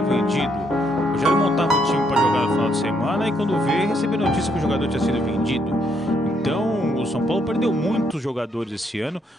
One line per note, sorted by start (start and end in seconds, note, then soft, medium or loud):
0.00 0.41 C2 medium
0.00 0.10 F#3 medium
0.00 0.11 G#3 medium
0.00 0.11 D#4 medium
0.00 0.41 F#5 loud
0.00 0.38 G#5 loud
0.10 0.36 F#3 medium
0.10 0.37 G#3 medium
0.10 0.37 D#4 medium
0.39 0.68 C#2 medium
0.70 0.95 E3 medium
0.70 0.96 G#3 medium
0.70 0.96 C#4 medium
0.98 1.24 E3 medium
0.98 1.24 G#3 medium
0.98 1.25 C#4 medium
1.25 1.54 E3 medium
1.25 1.54 G#3 medium
1.25 1.54 C#4 medium
1.25 1.71 C#6 loud
1.58 1.84 E3 medium
1.58 1.84 G#3 medium
1.58 1.85 C#4 medium
1.70 2.17 B5 loud
1.88 2.15 E3 medium
1.88 2.16 G#3 medium
1.88 2.16 C#4 medium
2.16 2.48 G#2 medium
2.16 3.68 A#5 loud
2.50 2.79 E3 medium
2.50 2.79 G#3 soft
2.50 2.79 C#4 medium
2.82 3.12 E3 medium
2.82 3.13 G#3 soft
2.82 3.13 C#4 medium
3.17 3.48 E3 medium
3.17 3.48 G#3 soft
3.17 3.48 C#4 soft
3.52 3.84 E3 medium
3.52 3.84 G#3 soft
3.52 3.85 C#4 medium
3.69 4.25 G#5 medium
3.89 4.22 E3 soft
3.89 4.23 G#3 soft
3.89 4.23 C#4 medium
4.23 4.62 D#1 medium
4.23 4.61 D#2 medium
4.23 8.11 G5 medium
4.64 4.96 D#3 soft
4.64 4.97 G3 soft
4.64 4.97 A#3 soft
5.00 5.32 D#3 soft
5.00 5.33 G3 medium
5.00 5.33 A#3 medium
5.36 5.68 D#3 soft
5.36 5.69 G3 soft
5.36 5.69 A#3 soft
5.71 6.04 D#3 soft
5.71 6.04 G3 soft
5.71 6.04 A#3 soft
6.07 6.40 D#3 soft
6.07 6.40 G3 medium
6.07 6.41 A#3 medium
6.44 6.80 A#2 medium
6.82 7.15 D#3 soft
6.82 7.15 G3 soft
6.82 7.15 A#3 soft
7.18 7.52 D#3 soft
7.18 7.52 G3 soft
7.18 7.52 A#3 medium
7.55 7.89 D#3 soft
7.55 7.89 G3 soft
7.55 7.89 A#3 soft
7.93 8.11 D#3 medium
7.93 8.11 G3 soft
7.93 8.11 A#3 soft